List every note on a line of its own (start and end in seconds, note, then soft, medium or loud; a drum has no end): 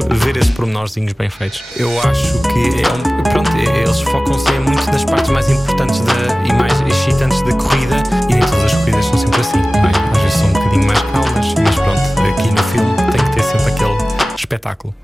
0.00 0.33 C#2 loud
0.00 1.02 F#3 medium
0.00 0.82 A3 medium
0.00 closed hi-hat medium
0.11 cross-stick medium
0.21 1.22 C#3 medium
0.21 clap medium
0.21 closed hi-hat medium
0.31 0.41 F#2 medium
0.41 kick loud
0.41 snare medium
1.22 reverse cymbal medium
2.03 2.23 C#2 loud
2.03 3.05 C#3 medium
2.03 5.25 E3 medium
2.03 11.73 C#4 medium
2.03 5.25 G#4 medium
2.03 2.42 C#5 medium
2.03 2.42 C#6 loud
2.03 closed hi-hat medium
2.03 impact medium
2.24 2.63 C#2 loud
2.24 3.25 E3 medium
2.24 open hi-hat medium
2.44 3.24 G#3 medium
2.44 3.02 B4 medium
2.44 3.01 B5 medium
2.44 closed hi-hat medium
2.64 2.84 C#2 loud
2.64 3.04 C#4 medium
2.64 closed hi-hat medium
2.71 closed hi-hat medium
2.78 closed hi-hat soft
2.85 clap loud
2.85 closed hi-hat medium
2.90 closed hi-hat medium
2.95 closed hi-hat soft
3.00 closed hi-hat soft
3.05 3.24 C#2 loud
3.05 4.06 C#4 medium
3.05 3.22 A4 medium
3.05 3.21 A5 medium
3.05 closed hi-hat medium
3.25 3.84 C#2 loud
3.25 4.05 G#3 loud
3.25 3.42 G#4 medium
3.25 3.42 G#5 loud
3.25 closed hi-hat medium
3.35 cross-stick medium
3.45 3.85 E3 medium
3.45 3.62 A4 medium
3.45 3.62 A5 medium
3.45 clap medium
3.45 closed hi-hat medium
3.66 4.67 C#3 medium
3.66 4.04 C#5 medium
3.66 4.04 C#6 loud
3.66 closed hi-hat medium
3.86 4.25 C#2 loud
3.86 4.87 E3 medium
3.86 open hi-hat medium
4.06 4.86 G#3 medium
4.06 4.64 B4 medium
4.06 4.63 B5 loud
4.06 closed hi-hat medium
4.26 4.65 B1 loud
4.26 4.66 C#4 medium
4.26 closed hi-hat soft
4.33 closed hi-hat medium
4.40 closed hi-hat medium
4.47 clap loud
4.47 closed hi-hat medium
4.67 4.89 C#2 loud
4.67 5.28 C#4 medium
4.67 4.84 A4 medium
4.67 4.84 A5 medium
4.67 closed hi-hat medium
4.74 clap medium
4.74 closed hi-hat medium
4.81 closed hi-hat medium
4.87 5.16 E2 loud
4.87 5.28 G#3 loud
4.87 5.04 G#4 medium
4.87 5.04 G#5 medium
4.87 closed hi-hat soft
4.94 closed hi-hat medium
5.01 closed hi-hat medium
5.08 5.28 E3 medium
5.08 5.25 E4 medium
5.08 5.24 E5 medium
5.08 closed hi-hat medium
5.18 5.27 C#2 loud
5.18 cross-stick medium
5.18 clap medium
5.28 5.47 F#1 loud
5.28 6.29 F#2 medium
5.28 8.49 F#3 medium
5.28 8.49 A4 medium
5.28 5.67 C#5 medium
5.28 5.66 C#6 loud
5.28 closed hi-hat medium
5.48 5.80 F#1 loud
5.48 6.50 C#3 medium
5.48 open hi-hat medium
5.68 6.48 F#3 medium
5.68 6.26 B4 medium
5.68 6.26 B5 medium
5.68 closed hi-hat medium
5.79 5.88 G#1 loud
5.89 6.28 F#2 loud
5.89 6.28 A3 medium
5.89 closed hi-hat medium
5.95 closed hi-hat medium
6.02 closed hi-hat soft
6.09 clap loud
6.09 closed hi-hat medium
6.14 closed hi-hat medium
6.19 closed hi-hat soft
6.24 closed hi-hat soft
6.29 6.49 F#2 loud
6.29 7.31 A3 medium
6.29 6.46 A4 medium
6.29 6.46 A5 medium
6.29 closed hi-hat medium
6.50 6.92 C#2 loud
6.50 7.29 F#3 loud
6.50 6.66 G#4 medium
6.50 6.66 G#5 loud
6.50 closed hi-hat medium
6.60 cross-stick medium
6.70 7.09 C#3 medium
6.70 6.87 A4 medium
6.70 6.86 A5 medium
6.70 clap loud
6.70 closed hi-hat medium
6.90 7.91 F#2 medium
6.90 7.09 F#2 loud
6.90 7.29 C#5 medium
6.90 7.28 C#6 loud
6.90 closed hi-hat medium
7.10 7.49 F#1 loud
7.10 8.12 C#3 medium
7.10 open hi-hat medium
7.31 8.11 F#3 medium
7.31 7.88 B4 medium
7.31 7.88 B5 medium
7.31 closed hi-hat medium
7.51 7.90 F#1 loud
7.51 7.90 A3 medium
7.51 closed hi-hat medium
7.61 closed hi-hat medium
7.71 clap loud
7.71 closed hi-hat medium
7.81 closed hi-hat medium
7.91 8.40 F#1 loud
7.91 8.52 A3 medium
7.91 8.09 A4 medium
7.91 8.08 A5 medium
7.91 closed hi-hat soft
7.98 closed hi-hat medium
8.05 closed hi-hat medium
8.12 8.52 F#3 loud
8.12 8.29 G#4 medium
8.12 8.28 G#5 medium
8.12 closed hi-hat soft
8.22 closed hi-hat medium
8.32 8.51 C#3 medium
8.32 8.49 F#4 medium
8.32 8.48 F#5 medium
8.32 closed hi-hat medium
8.42 8.52 F#1 loud
8.42 cross-stick loud
8.42 clap loud
8.52 8.72 C#2 loud
8.52 9.54 C#3 medium
8.52 11.73 E3 medium
8.52 11.73 G#4 medium
8.52 8.91 C#5 medium
8.52 8.90 E5 loud
8.52 8.90 C#6 loud
8.52 closed hi-hat medium
8.72 9.11 C#2 loud
8.72 9.74 E3 medium
8.72 open hi-hat medium
8.93 9.73 G#3 medium
8.93 9.50 B4 medium
8.93 9.31 F#5 loud
8.93 9.50 B5 medium
8.93 closed hi-hat medium
9.13 9.33 C#2 loud
9.13 9.52 C#4 medium
9.13 closed hi-hat medium
9.20 closed hi-hat medium
9.27 closed hi-hat soft
9.33 10.10 G#5 medium
9.33 clap loud
9.33 closed hi-hat medium
9.38 closed hi-hat medium
9.43 closed hi-hat soft
9.48 closed hi-hat soft
9.54 9.73 C#2 loud
9.54 10.55 C#4 medium
9.54 9.70 A4 medium
9.54 9.70 A5 medium
9.54 closed hi-hat medium
9.74 10.32 C#2 loud
9.74 10.54 G#3 loud
9.74 9.91 G#4 medium
9.74 9.90 G#5 loud
9.74 closed hi-hat medium
9.84 cross-stick medium
9.94 10.33 E3 medium
9.94 10.11 A4 medium
9.94 10.11 A5 loud
9.94 clap loud
9.94 closed hi-hat medium
10.14 11.16 C#3 medium
10.14 10.53 C#5 medium
10.14 10.53 E5 loud
10.14 10.53 C#6 loud
10.14 closed hi-hat medium
10.35 10.74 C#2 loud
10.35 11.36 E3 medium
10.35 open hi-hat medium
10.55 11.35 G#3 medium
10.55 11.13 B4 medium
10.55 11.52 G#5 medium
10.55 11.12 B5 medium
10.55 closed hi-hat medium
10.75 11.14 B1 loud
10.75 11.15 C#4 medium
10.75 closed hi-hat soft
10.82 closed hi-hat medium
10.89 closed hi-hat medium
10.95 clap loud
10.95 closed hi-hat medium
11.16 11.38 C#2 loud
11.16 11.77 C#4 medium
11.16 11.33 A4 medium
11.16 11.32 A5 medium
11.16 closed hi-hat medium
11.22 clap medium
11.22 closed hi-hat medium
11.29 closed hi-hat medium
11.36 11.65 E2 loud
11.36 11.77 G#3 loud
11.36 11.53 G#4 medium
11.36 11.52 G#5 medium
11.36 closed hi-hat soft
11.43 closed hi-hat medium
11.49 closed hi-hat medium
11.56 11.77 E3 medium
11.56 11.73 E4 medium
11.56 11.73 E5 medium
11.56 11.75 A5 medium
11.56 closed hi-hat medium
11.66 11.76 C#2 loud
11.66 cross-stick medium
11.66 clap loud
11.76 11.96 F#1 loud
11.76 12.78 F#2 loud
11.76 14.37 F#3 medium
11.76 14.37 C#4 medium
11.76 14.37 A4 medium
11.76 12.15 C#5 medium
11.76 12.15 F#5 loud
11.76 12.15 C#6 loud
11.76 closed hi-hat medium
11.97 12.29 F#1 loud
11.97 12.98 C#3 medium
11.97 open hi-hat medium
12.17 12.97 F#3 medium
12.17 12.75 B4 medium
12.17 12.55 G#5 loud
12.17 12.74 B5 medium
12.17 closed hi-hat medium
12.27 12.37 G#1 loud
12.37 12.76 F#2 loud
12.37 12.77 A3 medium
12.37 closed hi-hat medium
12.44 closed hi-hat medium
12.51 closed hi-hat soft
12.58 13.35 A5 medium
12.58 clap loud
12.58 closed hi-hat medium
12.63 closed hi-hat medium
12.68 closed hi-hat soft
12.73 closed hi-hat soft
12.78 12.97 F#2 loud
12.78 13.79 A3 medium
12.78 12.95 A4 medium
12.78 12.94 A5 medium
12.78 closed hi-hat medium
12.98 13.40 C#2 loud
12.98 13.78 F#3 medium
12.98 13.15 G#4 medium
12.98 13.15 G#5 loud
12.98 closed hi-hat medium
13.08 cross-stick medium
13.18 13.58 C#3 medium
13.18 13.35 A4 medium
13.18 13.35 A5 medium
13.18 clap medium
13.18 closed hi-hat medium
13.39 14.37 F#2 medium
13.39 13.58 F#2 loud
13.39 13.77 C#5 medium
13.39 13.77 F#5 loud
13.39 13.77 C#6 loud
13.39 closed hi-hat medium
13.59 13.98 F#1 loud
13.59 14.37 C#3 medium
13.59 open hi-hat medium
13.79 14.37 F#3 medium
13.79 14.37 B4 medium
13.79 14.37 A5 medium
13.79 14.36 B5 medium
13.79 closed hi-hat medium
13.99 14.19 F#1 loud
13.99 14.37 A3 medium
13.99 closed hi-hat medium
14.10 closed hi-hat medium
14.20 clap loud
14.20 closed hi-hat medium
14.30 closed hi-hat medium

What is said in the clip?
ver esses pormenorzinhos bem feitos. Eu acho que é um, pronto, é, eles focam-se é muito nas partes mais importantes da, e mais excitantes da corrida, e nem todas as corridas são sempre assim, não é? Às vezes são um bocadinho mais calmas, mas pronto, aqui no filme tem que ter sempre aquele espetáculo.